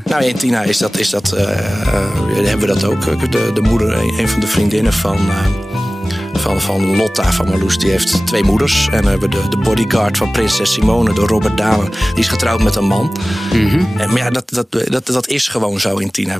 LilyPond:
<<
  \new Staff \with { instrumentName = "Clean electric guitar" } { \time 6/8 \key c \major \tempo 4. = 67 r2. | c''8 b'8 a'16 b'8 a'16 g'16 a'16 d''8 | e''8 c''8 a'8 c''16 b'16 c''16 e''16 a'16 d''16 | d''8 b'8 a'16 b'8 a'16 g'16 a'16 d''8 |
e''8 c''8 a'8 c''16 b'16 c''16 e''16 a'16 d''16 | c''8 b'8 a'16 b'8 a'16 g'16 a'16 d''8 | e''8 c''8 a'8 c''16 b'16 c''16 e''16 a'16 d''16 | d''8 b'8 a'16 b'8 a'16 g'16 a'16 d''8 | }
  \new Staff \with { instrumentName = "Clean electric guitar" } { \time 6/8 \key c \major << { r2. | r4 e'8 c''8 g'8 b'8 | <a e' a' c''>4 e'2 | <g e' f' b'>4 e'8 c''8 f'8 b'8 |
r4 e'2 | r4 e'8 c''8 g'8 b'8 | r4 e'8 c''8 a'8 c''8 | <g e' f' b'>4 e'2 | } \\ { r2. | c8 g2~ g8 | r8 a4 d8 e8 f8 | g,8 g2~ g8 |
f8 a4 f8 e8 d8 | c8 g2~ g8 | f8 a2~ a8 | g,8 g4 g,8 a,8 b,8 | } >> }
  \new Staff \with { instrumentName = "Fingered electric bass" } { \clef bass \time 6/8 \key c \major r2. | c,16 r16 e,16 r16 b,,16 r16 g,8 e,8 r8 | f,16 e,8. c,16 r16 f,16 r16 f,8 f,8 | g,16 r16 b,16 r16 f,16 r16 d,8 g,8 r8 |
f,16 e,8. c,16 r16 f,16 r16 f,8 d,8 | c,16 r16 e,16 r16 b,,16 r16 g,8 c,8 r8 | f,16 e,8. c,16 r16 f,16 r16 f,8 f,8 | g,16 r16 b,16 r16 f,16 r16 d,8 g,8 r8 | }
  \new DrumStaff \with { instrumentName = "Drums" } \drummode { \time 6/8 sn16 sn16 sn8 sn16 sn16 sn8 toml16 toml16 toml16 toml16 | <hh bd>8 hh8 hh8 <hh sn>8 hh8 hh8 | <hh bd>8 hh8 hh8 <hh sn>8 <hh bd>8 hh8 | <hh bd>8 hh8 hh8 <hh sn>8 hh8 hh8 |
<hh bd>8 hh8 hh8 <hh sn>8 <hh bd>8 hh8 | <hh bd>8 hh8 hh8 <hh sn>8 hh8 hh8 | <hh bd>8 hh8 hh8 <hh sn>8 <hh bd>8 hh8 | <hh bd>8 hh8 hh8 <hh sn>8 hh8 hh8 | }
>>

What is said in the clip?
Nou, in Tina is dat, is dat, uh, hebben we dat ook. De, de moeder, een, een van de vriendinnen van van, van Lotta van Marloes. Die heeft twee moeders. En hebben we de, de bodyguard van prinses Simone, de Robert Dame. Die is getrouwd met een man. Mm en, maar ja, dat, dat, dat, dat is gewoon zo in Tina.